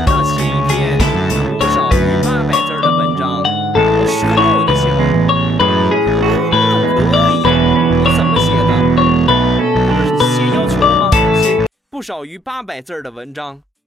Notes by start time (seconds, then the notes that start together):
Already playing: E3 D4
0.07 D2 C#5, kick, closed hi-hat
0.37 C#2 C#4, closed hi-hat
0.69 G#4, closed hi-hat
1.00 E4 A4, kick, snare, closed hi-hat
1.14 F#2
1.30 C#2 A2, closed hi-hat
1.61 D2 F#3 C#5, closed hi-hat
1.91 D2 F#2 B4, kick, closed hi-hat
2.23 D2, closed hi-hat
2.53 D3 C#5, closed hi-hat
2.83 E2 D5
3.15 F#2
3.45 G#2 F#5
3.75 A1 A2 G#3 A4
4.08 C#4
4.23 A1
4.37 E3 F#4 C#5
4.68 C#2 B4
4.98 E2 G#3
5.14 A1
5.29 C#5
5.60 F#2 A2 G#3 B4
5.91 C#4 G#4
6.07 A1
6.22 E3 F#4
6.53 A2 B4
6.82 E2 G#3
6.99 A1
7.14 D5
7.44 E1 E2 E3 F#3 C#4 D4 B4
7.76 C#4
7.91 E1
8.06 E3 D4 C#5
8.36 G#1 B4
8.68 B2 F#3
8.83 E1
8.98 C#5
9.28 B1 B2 A3 B4
9.59 C#4 A4
9.75 B1
9.90 D3 D4
10.20 B2 B4
10.51 F#2 A3
10.68 B1
10.82 D5
11.12 A1 A2 E3 C#4 E4 A4, kick, closed hi-hat
11.43 C#4, closed hi-hat
11.59 A1